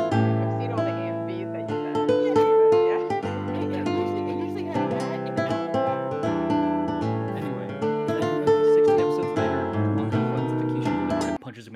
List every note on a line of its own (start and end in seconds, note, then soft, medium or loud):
0.00 0.10 A2 medium
0.00 0.11 G3 soft
0.00 0.12 B3 soft
0.00 0.11 F4 medium
0.11 1.68 A2 medium
0.11 0.87 E3 soft
0.11 1.69 G3 soft
0.11 1.67 C#4 soft
0.11 0.76 G4 loud
0.77 1.69 E4 medium
0.88 1.66 E3 soft
1.68 3.22 D3 medium
1.68 2.46 D4 soft
1.68 2.71 F4 soft
1.68 1.94 A4 soft
1.95 2.03 A4 medium
2.09 2.33 B4 medium
2.36 3.11 A4 loud
2.46 3.21 D4 soft
2.72 3.10 F4 medium
3.10 3.18 G4 medium
3.22 4.72 G2 medium
3.22 3.96 D3 soft
3.22 3.47 B3 soft
3.22 3.85 F4 soft
3.22 3.60 A4 medium
3.48 4.72 B3 soft
3.61 4.72 A4 soft
3.86 4.74 F4 medium
3.98 4.73 D3 medium
4.74 5.49 C3 medium
4.74 5.48 E3 medium
4.74 6.25 G3 soft
4.74 4.84 D4 medium
4.91 5.00 B3 medium
5.00 5.73 C4 loud
5.37 5.44 E4 medium
5.49 6.11 E3 medium
5.49 5.65 E4 medium
5.74 6.24 C4 medium
5.87 6.11 C3 medium
6.11 6.24 D3 medium
6.23 7.01 E2 medium
6.23 7.00 E3 soft
6.23 7.01 G3 soft
6.23 6.49 D4 soft
6.23 6.61 E4 medium
6.50 6.87 D4 medium
6.62 7.01 E4 medium
6.88 7.02 D4 medium
7.01 7.41 A2 medium
7.01 7.80 E3 soft
7.01 7.27 G3 soft
7.01 7.81 C#4 medium
7.28 7.82 G3 soft
7.42 7.68 B2 medium
7.69 7.82 C#3 medium
7.81 9.35 D3 medium
7.81 9.34 A3 soft
7.81 8.46 D4 medium
8.08 8.21 E4 medium
8.22 8.37 F4 medium
8.47 8.85 A4 loud
8.88 8.94 G4 loud
8.98 9.36 F4 medium
9.23 9.35 D4 medium
9.36 9.73 F#2 medium
9.36 10.10 F#3 soft
9.36 10.10 A3 soft
9.36 10.10 C4 soft
9.36 10.12 E4 medium
9.73 9.98 G#2 medium
9.98 10.11 A2 medium
10.12 10.85 B2 medium
10.12 10.86 D#3 medium
10.12 10.86 A3 medium
10.12 10.36 D#4 medium
10.12 10.87 F#4 medium
10.37 10.85 D#4 medium
10.85 11.37 E2 medium
10.85 11.37 G3 medium
10.85 11.37 B3 medium
10.85 11.37 D4 loud
11.10 11.21 E4 medium
11.21 11.37 G4 loud